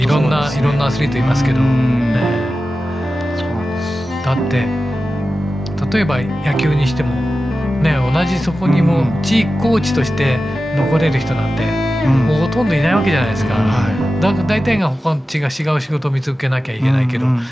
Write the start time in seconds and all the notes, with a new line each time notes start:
Already playing: G3
0.09 A1 A2 C3 A3 B3
0.13 E4
0.37 A3
1.04 B3
1.18 C4
1.45 A3
1.97 D4
2.20 F2 C3 F3 A3 F4
2.50 A3
3.03 D4
3.57 A3
4.10 C4
4.35 G1 G2 D3 G3 B3
4.39 G4
4.92 A3
5.19 G3
5.75 G3
6.29 C4
6.51 C2 C3 E3 G3 E4 G4
6.83 B3
7.50 A3
7.63 G3
7.90 C4
8.43 F3
8.66 G1 G2 D3 G3 B3 G4
8.96 G3
9.62 A3
9.76 B3
10.02 A3
10.55 D4
10.78 A1 A2 E3 A3 C4
10.82 A4
11.07 C4
11.60 E4
12.14 A3
12.66 D4
12.91 G1 G2 D3 G3 C4 G4
13.21 A3
13.75 B3
13.98 G1 G2 D3 G3 B3 G4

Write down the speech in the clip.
いろんな、ね、いろんなアスリートいますけど、ね、そうなんです。だって例えば野球にしてもね同じそこにもチーコーチとして残れる人なんて、もうほとんどいないわけじゃないですか、はい、だ大体が他の違う違う仕事を見つけなきゃいけないけど、